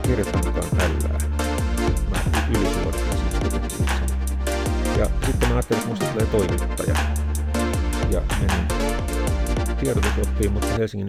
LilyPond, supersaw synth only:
\new Staff \with { instrumentName = "Supersaw synth" } { \time 4/4 \key bes \major \tempo 4 = 156 <bes d' f' a' c''>8 <bes d' f' a' c''>2. <bes d' f' a' c''>8 | <bes d' f' a' c''>8 <bes d' f' a' c''>16 r4. r16 <bes d' f' a' c''>16 <bes d' f' a' d''>8. <bes d' f' a' c''>8 | <bes d' f' g' d''>8 <bes d' f' g' d''>2. <bes d' f' g' d''>8 | <bes ees' f' g' c''>8 <bes ees' f' g' c''>16 r2 <bes ees' f' g' d''>16 r8 <bes ees' f' g' ees''>16 r16 |
<bes d' f' a' c''>8 <bes d' f' a' c''>2. <bes d' f' a' c''>8 | <bes d' f' a' c''>8 <bes d' f' a' c''>16 r4. r16 <bes d' f' a' c''>16 <bes d' f' a' d''>8. <bes d' f' a' c''>8 | <bes d' f' g' d''>8 <bes d' f' g' d''>2. <bes d' f' g' d''>8 | }